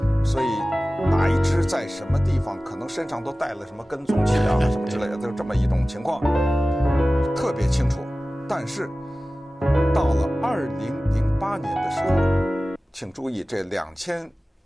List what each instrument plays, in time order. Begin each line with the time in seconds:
Already playing: upright piano C#3 C#4 E4 B4
0.02 fingered electric bass G#1
0.37 upright piano A#5
0.59 upright piano G#5
0.72 upright piano E5
0.99 upright piano F#3
1.03 fingered electric bass F#1, upright piano C#4
1.08 upright piano E4
1.12 upright piano A4
1.19 upright piano A#4
2.10 fingered electric bass F#1
4.09 upright piano G#3
4.14 fingered electric bass G#1, upright piano D#4
4.18 upright piano F#4
4.22 upright piano A#4
4.29 upright piano B4
4.51 fingered electric bass B1
5.54 fingered electric bass B1
6.22 fingered electric bass D2, upright piano D3 D4 A5
6.26 upright piano F4 B4
6.35 upright piano C5
6.46 upright piano F5
6.80 fingered electric bass C2
6.85 upright piano C#3
6.89 fingered electric bass C#2, upright piano C#4
6.94 upright piano E4
6.99 upright piano B4
7.61 fingered electric bass B1
9.62 upright piano C#3
9.66 fingered electric bass C#2, upright piano C#4
9.70 upright piano D#4
9.75 upright piano E4 B4
10.02 fingered electric bass C#2
11.05 fingered electric bass G#1
11.64 upright piano G#5
11.76 upright piano F#5
11.97 upright piano E5
12.04 upright piano F#3
12.08 fingered electric bass F#1, upright piano C#4
12.13 upright piano E4
12.17 upright piano A#4